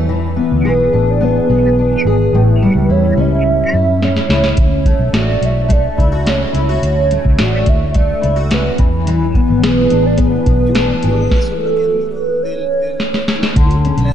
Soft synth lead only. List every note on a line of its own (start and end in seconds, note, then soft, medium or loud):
0.68 1.12 B4 medium
1.11 1.26 D5 medium
1.24 1.79 B4 medium
1.80 2.31 B4 medium
2.36 2.93 B4 medium
2.91 3.21 C#5 medium
3.20 4.06 E5 loud
4.04 4.59 C#5 medium
4.61 5.12 C#5 medium
5.17 5.47 D5 medium
5.45 5.74 E5 medium
5.72 6.30 D5 loud
6.29 6.84 C#5 medium
6.84 7.43 C#5 medium
7.42 7.70 D5 medium
7.69 7.97 E5 medium
7.96 8.52 D5 medium
8.53 8.92 B4 medium
9.65 10.08 B4 medium
10.06 10.20 D5 loud
10.19 10.73 B4 loud
10.74 11.27 B4 medium
11.29 11.59 B4 medium
11.58 12.17 A4 medium
12.15 12.44 B4 medium
12.43 13.28 C#5 medium